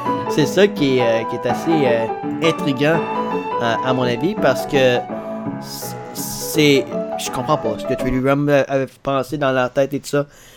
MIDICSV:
0, 0, Header, 1, 2, 480
1, 0, Start_track
1, 0, Key_signature, 2, "major"
1, 0, Tempo, 360794
1, 1036, Time_signature, 4, 2, 24, 8
1, 10909, End_track
2, 0, Start_track
2, 0, Title_t, "Honky-tonk piano"
2, 0, Program_c, 0, 3
2, 65, Note_on_c, 0, 45, 74
2, 72, Note_on_c, 0, 83, 100
2, 90, Note_on_c, 0, 71, 82
2, 91, Note_on_c, 0, 61, 87
2, 313, Note_off_c, 0, 83, 0
2, 345, Note_off_c, 0, 71, 0
2, 346, Note_on_c, 0, 81, 85
2, 362, Note_on_c, 0, 69, 77
2, 453, Note_off_c, 0, 45, 0
2, 469, Note_off_c, 0, 61, 0
2, 520, Note_off_c, 0, 81, 0
2, 535, Note_on_c, 0, 44, 80
2, 546, Note_off_c, 0, 69, 0
2, 557, Note_on_c, 0, 59, 77
2, 927, Note_off_c, 0, 44, 0
2, 940, Note_off_c, 0, 59, 0
2, 1015, Note_on_c, 0, 43, 76
2, 1025, Note_on_c, 0, 31, 59
2, 1317, Note_on_c, 0, 83, 83
2, 1323, Note_on_c, 0, 79, 84
2, 1331, Note_on_c, 0, 71, 69
2, 1431, Note_off_c, 0, 43, 0
2, 1437, Note_off_c, 0, 31, 0
2, 1507, Note_on_c, 0, 52, 58
2, 1511, Note_on_c, 0, 59, 50
2, 1517, Note_on_c, 0, 64, 56
2, 1773, Note_off_c, 0, 52, 0
2, 1776, Note_off_c, 0, 59, 0
2, 1780, Note_off_c, 0, 64, 0
2, 1893, Note_off_c, 0, 83, 0
2, 1950, Note_off_c, 0, 79, 0
2, 1954, Note_off_c, 0, 71, 0
2, 1975, Note_on_c, 0, 45, 83
2, 1977, Note_on_c, 0, 33, 84
2, 1986, Note_on_c, 0, 78, 107
2, 2003, Note_on_c, 0, 66, 77
2, 2227, Note_off_c, 0, 78, 0
2, 2259, Note_off_c, 0, 66, 0
2, 2274, Note_on_c, 0, 79, 101
2, 2290, Note_on_c, 0, 67, 88
2, 2390, Note_off_c, 0, 45, 0
2, 2391, Note_off_c, 0, 33, 0
2, 2443, Note_off_c, 0, 79, 0
2, 2461, Note_on_c, 0, 55, 48
2, 2467, Note_on_c, 0, 59, 50
2, 2468, Note_off_c, 0, 67, 0
2, 2479, Note_on_c, 0, 61, 50
2, 2479, Note_on_c, 0, 81, 89
2, 2489, Note_on_c, 0, 69, 86
2, 2714, Note_off_c, 0, 81, 0
2, 2728, Note_off_c, 0, 55, 0
2, 2732, Note_off_c, 0, 59, 0
2, 2741, Note_off_c, 0, 61, 0
2, 2742, Note_off_c, 0, 69, 0
2, 2766, Note_on_c, 0, 79, 83
2, 2782, Note_on_c, 0, 67, 74
2, 2929, Note_off_c, 0, 79, 0
2, 2953, Note_off_c, 0, 67, 0
2, 2960, Note_on_c, 0, 50, 86
2, 2965, Note_on_c, 0, 38, 71
2, 3243, Note_on_c, 0, 86, 98
2, 3257, Note_on_c, 0, 74, 69
2, 3268, Note_on_c, 0, 81, 75
2, 3364, Note_off_c, 0, 50, 0
2, 3366, Note_off_c, 0, 38, 0
2, 3421, Note_on_c, 0, 54, 57
2, 3439, Note_on_c, 0, 57, 49
2, 3439, Note_on_c, 0, 62, 52
2, 3687, Note_off_c, 0, 54, 0
2, 3700, Note_off_c, 0, 57, 0
2, 3700, Note_off_c, 0, 62, 0
2, 3815, Note_off_c, 0, 86, 0
2, 3876, Note_off_c, 0, 74, 0
2, 3882, Note_off_c, 0, 81, 0
2, 3902, Note_on_c, 0, 45, 75
2, 3903, Note_on_c, 0, 33, 83
2, 3915, Note_on_c, 0, 81, 105
2, 3926, Note_on_c, 0, 69, 72
2, 4151, Note_off_c, 0, 81, 0
2, 4179, Note_off_c, 0, 69, 0
2, 4191, Note_on_c, 0, 83, 107
2, 4200, Note_on_c, 0, 71, 80
2, 4313, Note_off_c, 0, 45, 0
2, 4314, Note_off_c, 0, 33, 0
2, 4360, Note_off_c, 0, 83, 0
2, 4380, Note_off_c, 0, 71, 0
2, 4385, Note_on_c, 0, 54, 48
2, 4400, Note_on_c, 0, 59, 47
2, 4401, Note_on_c, 0, 81, 101
2, 4405, Note_on_c, 0, 61, 56
2, 4419, Note_on_c, 0, 69, 76
2, 4634, Note_off_c, 0, 81, 0
2, 4650, Note_off_c, 0, 54, 0
2, 4661, Note_off_c, 0, 59, 0
2, 4664, Note_off_c, 0, 61, 0
2, 4666, Note_off_c, 0, 69, 0
2, 4669, Note_on_c, 0, 83, 99
2, 4690, Note_on_c, 0, 71, 77
2, 4858, Note_on_c, 0, 38, 71
2, 4865, Note_on_c, 0, 26, 53
2, 5077, Note_off_c, 0, 83, 0
2, 5127, Note_off_c, 0, 71, 0
2, 5146, Note_on_c, 0, 81, 88
2, 5161, Note_on_c, 0, 78, 50
2, 5163, Note_on_c, 0, 69, 68
2, 5271, Note_off_c, 0, 38, 0
2, 5275, Note_off_c, 0, 26, 0
2, 5339, Note_on_c, 0, 54, 39
2, 5353, Note_on_c, 0, 57, 48
2, 5355, Note_on_c, 0, 62, 44
2, 5606, Note_off_c, 0, 54, 0
2, 5616, Note_off_c, 0, 57, 0
2, 5617, Note_off_c, 0, 62, 0
2, 5725, Note_off_c, 0, 81, 0
2, 5787, Note_off_c, 0, 78, 0
2, 5788, Note_off_c, 0, 69, 0
2, 5803, Note_on_c, 0, 31, 58
2, 5810, Note_on_c, 0, 43, 71
2, 5823, Note_on_c, 0, 76, 83
2, 5830, Note_on_c, 0, 64, 67
2, 6064, Note_off_c, 0, 76, 0
2, 6090, Note_off_c, 0, 64, 0
2, 6094, Note_on_c, 0, 78, 63
2, 6111, Note_on_c, 0, 66, 57
2, 6222, Note_off_c, 0, 31, 0
2, 6226, Note_off_c, 0, 43, 0
2, 6270, Note_off_c, 0, 78, 0
2, 6296, Note_off_c, 0, 66, 0
2, 6297, Note_on_c, 0, 55, 44
2, 6303, Note_on_c, 0, 59, 33
2, 6305, Note_on_c, 0, 62, 42
2, 6307, Note_on_c, 0, 79, 69
2, 6322, Note_on_c, 0, 67, 47
2, 6546, Note_off_c, 0, 79, 0
2, 6565, Note_off_c, 0, 55, 0
2, 6569, Note_off_c, 0, 59, 0
2, 6570, Note_off_c, 0, 62, 0
2, 6577, Note_off_c, 0, 67, 0
2, 6581, Note_on_c, 0, 78, 75
2, 6599, Note_on_c, 0, 66, 55
2, 6754, Note_off_c, 0, 78, 0
2, 6768, Note_on_c, 0, 45, 61
2, 6770, Note_on_c, 0, 33, 52
2, 6776, Note_on_c, 0, 76, 57
2, 6780, Note_off_c, 0, 66, 0
2, 6792, Note_on_c, 0, 64, 42
2, 6796, Note_on_c, 0, 73, 47
2, 7185, Note_off_c, 0, 45, 0
2, 7186, Note_off_c, 0, 33, 0
2, 7253, Note_on_c, 0, 37, 56
2, 7257, Note_on_c, 0, 49, 53
2, 7620, Note_off_c, 0, 37, 0
2, 7622, Note_off_c, 0, 49, 0
2, 7736, Note_on_c, 0, 35, 62
2, 7743, Note_on_c, 0, 47, 51
2, 8007, Note_off_c, 0, 76, 0
2, 8102, Note_off_c, 0, 35, 0
2, 8106, Note_off_c, 0, 47, 0
2, 8179, Note_off_c, 0, 64, 0
2, 8181, Note_off_c, 0, 73, 0
2, 8209, Note_on_c, 0, 49, 57
2, 8216, Note_on_c, 0, 37, 50
2, 8525, Note_on_c, 0, 71, 54
2, 8578, Note_off_c, 0, 49, 0
2, 8582, Note_off_c, 0, 37, 0
2, 8689, Note_off_c, 0, 71, 0
2, 8691, Note_on_c, 0, 38, 55
2, 8694, Note_on_c, 0, 26, 53
2, 8705, Note_on_c, 0, 69, 56
2, 8947, Note_off_c, 0, 69, 0
2, 8983, Note_on_c, 0, 74, 66
2, 9109, Note_off_c, 0, 38, 0
2, 9111, Note_off_c, 0, 26, 0
2, 9157, Note_off_c, 0, 74, 0
2, 9198, Note_on_c, 0, 54, 47
2, 9198, Note_on_c, 0, 57, 47
2, 9201, Note_on_c, 0, 76, 87
2, 9202, Note_on_c, 0, 62, 42
2, 9437, Note_off_c, 0, 76, 0
2, 9461, Note_off_c, 0, 54, 0
2, 9462, Note_off_c, 0, 57, 0
2, 9464, Note_off_c, 0, 62, 0
2, 9470, Note_on_c, 0, 78, 65
2, 9656, Note_on_c, 0, 28, 66
2, 9661, Note_on_c, 0, 40, 66
2, 9881, Note_off_c, 0, 78, 0
2, 9963, Note_on_c, 0, 76, 64
2, 10074, Note_off_c, 0, 28, 0
2, 10076, Note_off_c, 0, 40, 0
2, 10130, Note_off_c, 0, 76, 0
2, 10157, Note_on_c, 0, 52, 39
2, 10164, Note_on_c, 0, 56, 42
2, 10171, Note_on_c, 0, 62, 45
2, 10173, Note_on_c, 0, 74, 72
2, 10405, Note_off_c, 0, 74, 0
2, 10422, Note_off_c, 0, 52, 0
2, 10427, Note_off_c, 0, 56, 0
2, 10432, Note_off_c, 0, 62, 0
2, 10439, Note_on_c, 0, 76, 84
2, 10609, Note_off_c, 0, 76, 0
2, 10624, Note_on_c, 0, 45, 56
2, 10634, Note_on_c, 0, 73, 80
2, 10646, Note_on_c, 0, 61, 52
2, 10875, Note_off_c, 0, 73, 0
2, 10909, Note_off_c, 0, 45, 0
2, 10909, Note_off_c, 0, 61, 0
2, 10909, End_track
0, 0, End_of_file